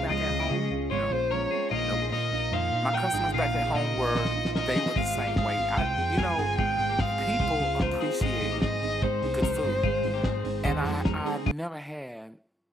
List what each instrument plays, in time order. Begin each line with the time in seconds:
Already playing: clean electric guitar C4
0.09 picked electric bass C#2, steel-string acoustic guitar C#3 F3 G#3 C#4 F4, violin D#5
0.29 picked electric bass C#2, steel-string acoustic guitar G#3 C#4 F4
0.40 clean electric guitar A#3 G4
0.50 picked electric bass C#3, steel-string acoustic guitar F3 G#3 C#4 F4, clean electric guitar G#4
0.70 picked electric bass C#2, steel-string acoustic guitar G#3 C#4 F4
0.90 picked electric bass G#1, steel-string acoustic guitar C#3 F3 G#3 C#4 F4, clean electric guitar C5, violin C#5
1.10 picked electric bass A#1, steel-string acoustic guitar G#3 C#4 F4, violin C5
1.31 steel-string acoustic guitar F3 G#3 C#4 F4, clean electric guitar A#4, violin C#5
1.51 steel-string acoustic guitar G#3 C#4 F4, clean electric guitar C4 G#4
1.71 picked electric bass A#1, steel-string acoustic guitar A#2 D#3 A#3 D#4 F4, violin D#5
1.92 picked electric bass A#1, steel-string acoustic guitar A#3 D#4 F4
2.02 clean electric guitar C4 G#4
2.12 picked electric bass A#2, steel-string acoustic guitar D#3 A#3 D#4 F4, clean electric guitar A#4, violin D#5
2.31 picked electric bass A#1, steel-string acoustic guitar A#3 D#4 F4
2.52 picked electric bass F2, steel-string acoustic guitar A#2 D#3 A#3 D#4 F4, clean electric guitar C5, violin F5
2.72 picked electric bass A#2, steel-string acoustic guitar A#3 D#4 F4
2.93 steel-string acoustic guitar D#3 A#3 D#4 F4, clean electric guitar A#4, violin G5
3.13 picked electric bass G#1, steel-string acoustic guitar A#3 D#4 F4, clean electric guitar C4 G#4
3.33 picked electric bass A#1, steel-string acoustic guitar A#2 D#3 A#3 D#4 F4, violin F5
3.54 picked electric bass A#1, steel-string acoustic guitar A#3 D#4 F4
3.65 clean electric guitar C4 G#4
3.74 picked electric bass A#2, steel-string acoustic guitar D#3 A#3 D#4 F4, clean electric guitar A#4, violin D#5
3.95 picked electric bass A#1, steel-string acoustic guitar A#3 D#4 F4
4.15 steel-string acoustic guitar A#2 D#3 A#3 D#4 F4, clean electric guitar C5, snare
4.25 snare
4.35 steel-string acoustic guitar A#3 D#4 F4
4.45 snare
4.56 steel-string acoustic guitar D#3 A#3 D#4 F4, clean electric guitar A#4, violin D#5, snare
4.76 steel-string acoustic guitar A#3 D#4 F4, clean electric guitar C4 G#4, snare
4.86 snare
4.96 picked electric bass G#1, steel-string acoustic guitar G#3 C4 F4 G#4, violin F5, kick, closed hi-hat
5.16 picked electric bass G#1, steel-string acoustic guitar C4 F4 G#4, open hi-hat
5.27 clean electric guitar A#3 G4
5.36 picked electric bass G#2, steel-string acoustic guitar G#3 C4 F4 G#4, violin F5, kick, snare, closed hi-hat
5.57 picked electric bass G#1, steel-string acoustic guitar C4 F4 G#4, open hi-hat
5.77 picked electric bass C2, steel-string acoustic guitar G#3 C4 F4 G#4, clean electric guitar C5, violin G5, kick, closed hi-hat
5.97 picked electric bass F2, steel-string acoustic guitar C4 F4 G#4, open hi-hat
6.17 steel-string acoustic guitar G#3 C4 G#4, clean electric guitar F4 A#4, violin G#5, kick, snare, closed hi-hat
6.38 picked electric bass G1, steel-string acoustic guitar C4 F4 G#4, open hi-hat
6.58 picked electric bass G#1, steel-string acoustic guitar G#3 C4 F4 G#4, violin G5, kick, closed hi-hat
6.78 picked electric bass G#1, steel-string acoustic guitar C4 F4 G#4, open hi-hat
6.90 clean electric guitar A#3 G4
6.98 picked electric bass G#2, steel-string acoustic guitar G#3 C4 F4, clean electric guitar G#4, violin F5, kick, snare, closed hi-hat
7.19 picked electric bass G#1, steel-string acoustic guitar C4 F4 G#4, open hi-hat
7.39 picked electric bass C2, steel-string acoustic guitar G#3 C4 F4 G#4, clean electric guitar C5, kick, closed hi-hat
7.60 picked electric bass C#2, steel-string acoustic guitar C4 F4 G#4, open hi-hat
7.80 steel-string acoustic guitar G#3 C4 F4 G#4, clean electric guitar A#4, violin C5, kick, snare, closed hi-hat
8.01 steel-string acoustic guitar C4 F4 G#4, open hi-hat
8.21 picked electric bass G#1, steel-string acoustic guitar G#2 D#3 G#3 C4 D#4 G#4, clean electric guitar F4, violin D#5, kick, closed hi-hat
8.41 picked electric bass G#1, steel-string acoustic guitar G#3 C4 D#4 G#4, open hi-hat
8.52 clean electric guitar A#3 G4
8.62 picked electric bass G#2, steel-string acoustic guitar G#3 C4 D#4 G#4, violin D#5, kick, snare, closed hi-hat
8.82 picked electric bass G#1, steel-string acoustic guitar G#3 C4 D#4 G#4, open hi-hat
9.02 steel-string acoustic guitar G#2 D#3 G#3 C4 D#4 G#4, picked electric bass G#2, clean electric guitar C5, violin C5, kick, closed hi-hat
9.22 picked electric bass C2, steel-string acoustic guitar G#3 C4 D#4 G#4, open hi-hat
9.42 steel-string acoustic guitar G#3 C4 D#4 G#4, clean electric guitar A#4, kick, snare, closed hi-hat
9.63 picked electric bass G1, steel-string acoustic guitar G#3 C4 D#4 G#4, open hi-hat
9.83 picked electric bass G#1, steel-string acoustic guitar G#2 D#3 G#3 C4 D#4 G#4, clean electric guitar F4, kick, closed hi-hat
10.03 picked electric bass G#1, steel-string acoustic guitar G#3 C4 D#4 G#4, open hi-hat
10.14 clean electric guitar A#3 G4
10.24 picked electric bass G#2, steel-string acoustic guitar G#3 C4 D#4 G#4, kick, snare, closed hi-hat
10.44 picked electric bass G#1, steel-string acoustic guitar G#3 C4 D#4 G#4, open hi-hat
10.64 picked electric bass D#2, steel-string acoustic guitar G#2 D#3 G#3 C4 D#4 G#4, clean electric guitar C5, kick, closed hi-hat
10.84 picked electric bass F2, steel-string acoustic guitar G#3 C4 D#4 G#4, open hi-hat
11.05 steel-string acoustic guitar G#3 C4 D#4 G#4, clean electric guitar A#4, kick, snare, closed hi-hat
11.25 steel-string acoustic guitar G#3 C4 D#4 G#4, open hi-hat
11.46 picked electric bass G#1, steel-string acoustic guitar G#2 D#3 G#3 C4 D#4 G#4, clean electric guitar F4, kick, crash